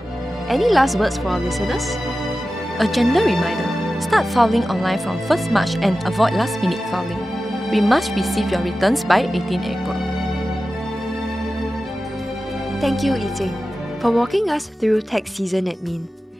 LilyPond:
<<
  \new Staff \with { instrumentName = "Violin section" } { \time 4/4 \key d \dorian \tempo 4 = 51 f''4 b''4 a''4. g''8 | e''4 a''4 g''4. f''8 | fis''4 a''4 g''4. d''8 | }
  \new Staff \with { instrumentName = "Violin section" } { \time 4/4 \key d \dorian << { b'1~ | b'4 a'2. | a'2 c''4 a'4 | } \\ { b16 d'16 f'16 d'16 b16 d'16 f'16 d'16 g16 b16 d'16 e'16 d'16 b16 g16 b16 | a16 c'16 e'16 c'16 a16 c'16 e'16 c'16 a16 c'16 d'16 f'16 d'16 c'16 a16 c'16 | a16 c'16 d'16 c'16 a16 c'16 d'16 c'16 g16 c'16 e'16 c'16 g16 b16 d'16 f'16 | } >> }
  \new Staff \with { instrumentName = "Viola section" } { \time 4/4 \key d \dorian << { d'1 | c'1 | c'2. b4 | } \\ { d2 g2 | a1 | a2 g4 f4 | } >> }
  \new Staff \with { instrumentName = "Cello section" } { \clef bass \time 4/4 \key d \dorian f4 b4 a4. g8 | e4 a4 g4. f8 | fis4 a4 g4. d8 | }
  \new Staff \with { instrumentName = "Double bass section" } { \clef bass \time 4/4 \key d \dorian b,,2 e,2 | a,,2 d,2~ | d,2 g,,2 | }
>>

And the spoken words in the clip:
Any last words for our listeners? A gentle reminder start filing online from 1st March and avoid last minute filing. We must receive your returns by 18 April. Thank you, Yijing, for walking us through tax season admin.